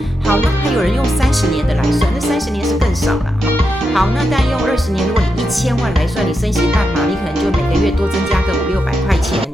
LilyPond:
<<
  \new Staff \with { instrumentName = "Clean electric guitar" } { \time 4/4 \key ees \major \tempo 4 = 152 r8 <ees' aes' c''>8 r8 <ees' aes' c''>8 r8 <ees' aes' c''>8 r8 <ees' aes' c''>8 | r8 <d' aes' bes'>8 r8 <d' aes' bes'>8 r8 <d' aes' bes'>8 r8 <d' aes' bes'>8 | r8 <ces' ees' bes'>8 r8 <ces' ees' bes'>8 r8 <ces' ees' bes'>8 r8 <ces' ees' bes'>8 | r8 <c' g' bes'>8 r8 <c' g' bes'>8 r8 <c' g' bes'>8 r8 <c' g' bes'>8 |
r8 <d' f' bes'>8 r8 <d' f' bes'>8 r8 <d' f' bes'>8 r8 <d' f' bes'>8 | r8 <c' g' bes'>8 r8 <c' g' bes'>8 r8 <c' g' bes'>8 r8 <c' g' bes'>8 | }
  \new Staff \with { instrumentName = "Horn section" } { \time 4/4 \key ees \major << { r8 bes'8 g'8 f'4 r8 ees'4 | c'8 ees'8 f'8 g'4 r4. | r8 bes'8 g'8 f'4 r8 ees'4 | c'8 ees'8 f'8 g'4 r4. |
r8 bes'4 g'4. f'4 | bes'2.~ bes'8 r8 | } \\ { r4. <aes c'>4. <aes c'>4 | <f aes>4. d'2 r8 | r4. <bes ces'>4. <bes ces'>4 | g4. <bes c'>2 r8 |
r8 <d' f'>4 <bes d'>4. <bes d'>4 | g'2.~ g'8 r8 | } >> }
  \new Staff \with { instrumentName = "Upright bass" } { \clef bass \time 4/4 \key ees \major f,,4 c,4 bes,,4 aes,,8 a,,8 | bes,,4 f,4 d,4 f,8 g,,8 | aes,,4 ees,4 ces,4 bes,,8 d,8 | ees,4 bes,,4 c,4 bes,,8 a,,8 |
bes,,4 f,4 d,4 c,8 d,8 | ees,4 d,4 c,4 d,8 a,,8 | }
  \new DrumStaff \with { instrumentName = "Drums" } \drummode { \time 4/4 r8 hh8 <bd ss>8 hh8 r8 hh8 <bd ss>8 hh8 | r8 hh8 <bd ss>8 hh8 r8 hh8 <bd ss>8 hh8 | r8 hh8 <bd ss>8 hh8 r8 hh8 <bd ss>8 hh8 | r8 hh8 <bd ss>8 hh8 r8 hh8 <bd ss>8 hh8 |
r8 hh8 <bd ss>8 hh8 r8 hh8 <bd ss>8 <hh ss>8 | r8 hh8 <bd ss>8 hh8 r8 hh8 <bd sn>16 sn16 sn16 sn16 | }
>>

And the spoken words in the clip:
好，那还有人用三十年的来算，那三十年是更少了哈。好，那但用二十年，如果你一千万来算，你升息半码，你可能就每个月多增加个五六百块钱。